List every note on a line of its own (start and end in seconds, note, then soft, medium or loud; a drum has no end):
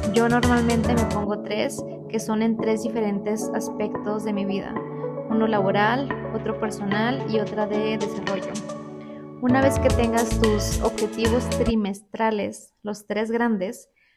0.00 1.23 D3 medium
0.00 0.12 A3 medium
0.00 0.14 A3 medium
0.00 0.15 D4 medium
0.00 1.27 E4 medium
0.00 0.15 F#4 medium
0.00 1.23 F#4 medium
0.00 0.16 D5 medium
0.00 0.10 D5 medium
0.00 1.27 E5 medium
0.00 closed hi-hat soft
0.00 low conga medium
0.00 shaker soft
0.15 1.23 G#3 medium
0.15 1.23 C#4 medium
0.15 0.24 F#4 medium
0.15 closed hi-hat medium
0.15 shaker soft
0.30 closed hi-hat soft
0.30 muted conga medium
0.30 high conga medium
0.30 shaker soft
0.43 0.81 E2 loud
0.43 0.56 G#4 loud
0.43 kick loud
0.43 cross-stick medium
0.43 shaker medium
0.57 closed hi-hat soft
0.57 shaker soft
0.70 0.83 B4 loud
0.70 closed hi-hat medium
0.70 high conga medium
0.70 shaker soft
0.84 1.21 E2 medium
0.84 0.94 G#3 medium
0.84 0.94 D4 medium
0.84 0.95 F#4 medium
0.84 0.96 C#5 medium
0.84 0.95 D5 loud
0.84 closed hi-hat soft
0.84 shaker soft
0.96 1.21 G#3 loud
0.96 1.21 D4 medium
0.96 1.22 F#4 medium
0.96 1.22 E5 loud
0.96 kick medium
0.96 shaker medium
1.11 1.19 C#5 medium
1.11 closed hi-hat soft
1.11 high conga medium
1.11 shaker soft
1.22 3.39 E3 medium
1.22 2.56 A3 medium
1.22 3.39 A3 medium
1.22 8.82 C#4 medium
1.22 2.56 E4 medium
1.22 1.32 G#4 medium
1.22 3.39 G#4 medium
1.22 8.82 C#6 medium
1.27 2.58 C#5 medium
1.51 1.64 A4 medium
1.51 shaker medium
1.78 1.91 C#5 medium
1.78 cross-stick medium
1.92 2.04 E5 medium
2.06 shaker medium
2.19 2.27 E5 medium
2.19 shaker soft
2.32 2.40 G#4 medium
2.32 shaker soft
2.47 shaker soft
2.58 3.37 A3 medium
2.58 3.37 E4 medium
2.58 3.38 G#4 medium
2.58 2.72 A4 medium
2.58 cross-stick medium
2.58 shaker medium
2.62 3.39 C#5 medium
2.74 shaker soft
2.86 2.99 C#5 medium
2.86 shaker soft
3.01 3.13 E5 medium
3.15 shaker medium
3.28 3.35 E5 medium
3.28 shaker soft
3.39 5.55 D3 medium
3.39 5.26 B3 medium
3.39 5.55 B3 medium
3.39 5.27 D4 medium
3.39 3.49 F#4 medium
3.39 5.55 A4 medium
3.39 5.27 A4 medium
3.39 shaker soft
3.43 5.28 C#5 medium
3.67 3.80 A4 medium
3.67 shaker medium
3.83 shaker soft
3.94 4.07 B4 medium
3.94 cross-stick medium
3.94 shaker soft
4.08 4.21 C#5 medium
4.23 shaker medium
4.36 4.43 C#5 medium
4.36 shaker soft
4.49 4.57 F#4 medium
4.49 shaker soft
4.64 shaker soft
4.76 4.88 A4 medium
4.76 cross-stick medium
4.76 shaker medium
4.91 shaker soft
5.03 5.16 B4 medium
5.03 shaker soft
5.17 5.29 C#5 medium
5.29 5.54 B3 medium
5.29 5.54 D4 medium
5.29 5.54 A4 medium
5.29 5.55 D5 medium
5.29 shaker medium
5.43 5.51 C#5 medium
5.43 shaker soft
5.56 7.45 C#2 medium
5.56 6.88 C#3 medium
5.56 7.45 E3 medium
5.56 6.89 A3 medium
5.56 8.78 A3 medium
5.56 5.65 F#4 medium
5.56 7.45 F#4 medium
5.56 6.89 F#4 medium
5.56 7.45 G#4 medium
5.56 6.90 G#4 medium
5.56 shaker soft
5.60 6.90 E5 medium
5.84 5.97 G#4 loud
5.84 shaker medium
5.99 shaker soft
6.11 6.24 A4 medium
6.11 cross-stick medium
6.11 shaker soft
6.25 6.37 C#5 medium
6.39 shaker medium
6.52 6.59 C#5 medium
6.52 shaker soft
6.65 6.73 F#4 medium
6.65 shaker soft
6.79 shaker soft
6.91 7.44 C#3 medium
6.91 7.45 A3 medium
6.91 7.45 F#4 medium
6.91 7.05 G#4 medium
6.91 7.45 G#4 medium
6.91 7.46 E5 medium
6.91 cross-stick medium
6.91 shaker medium
7.06 shaker soft
7.19 7.32 A4 medium
7.19 shaker soft
7.34 7.45 C#5 medium
7.46 8.80 D3 medium
7.46 8.80 F#4 medium
7.46 8.80 C#6 medium
7.46 shaker medium
7.61 7.68 D5 medium
7.61 shaker soft
7.71 9.46 A3 medium
7.71 9.46 D4 medium
7.71 9.47 F#4 medium
7.71 7.81 F#4 medium
7.71 9.48 C#5 medium
7.71 shaker soft
8.00 8.13 A4 loud
8.00 shaker medium
8.15 shaker soft
8.27 8.40 C#5 medium
8.27 cross-stick medium
8.27 shaker soft
8.42 8.54 D5 medium
8.42 shaker soft
8.55 shaker medium
8.69 8.76 D5 medium
8.69 shaker soft
9.49 9.59 A3 medium
9.49 9.59 D4 medium
9.49 9.60 F#4 medium
9.49 9.60 D5 medium
9.49 high tom soft
9.62 9.86 A3 medium
9.62 9.87 D4 medium
9.62 9.87 F#4 medium
9.62 9.87 E5 loud
9.62 mid tom medium
9.76 mid tom medium
9.88 10.02 A1 medium
9.88 11.21 A3 medium
9.88 11.71 A3 medium
9.88 11.22 E4 medium
9.88 11.71 E4 medium
9.88 9.97 G#4 medium
9.88 11.71 G#4 medium
9.88 11.22 G#4 medium
9.88 kick loud
9.88 closed hi-hat medium
9.88 shaker soft
9.93 11.23 C#5 loud
10.04 closed hi-hat soft
10.17 10.30 A4 loud
10.17 shaker medium
10.31 10.67 A1 medium
10.31 closed hi-hat soft
10.31 shaker soft
10.44 10.57 C#5 loud
10.44 cross-stick medium
10.44 closed hi-hat medium
10.44 shaker soft
10.58 10.70 E5 medium
10.71 10.83 A1 medium
10.71 kick medium
10.71 shaker medium
10.85 10.92 E5 medium
10.85 closed hi-hat soft
10.85 shaker soft
10.98 11.05 G#4 medium
10.98 closed hi-hat medium
10.98 shaker soft
11.13 shaker soft
11.22 11.62 E2 loud
11.22 11.71 A3 medium
11.22 11.71 E4 medium
11.22 11.71 G#4 medium
11.22 11.38 A4 loud
11.22 kick loud
11.22 cross-stick medium
11.22 shaker medium
11.27 11.71 C#5 medium
11.40 shaker soft
11.52 11.64 C#5 loud
11.52 closed hi-hat medium
11.52 shaker soft
11.66 11.71 A1 loud
11.66 11.71 E5 medium
11.66 closed hi-hat soft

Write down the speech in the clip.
Yo normalmente me pongo tres que son en tres diferentes aspectos de mi vida, uno laboral, otro personal y otra de desarrollo. Una vez que tengas tus objetivos trimestrales, los tres grandes,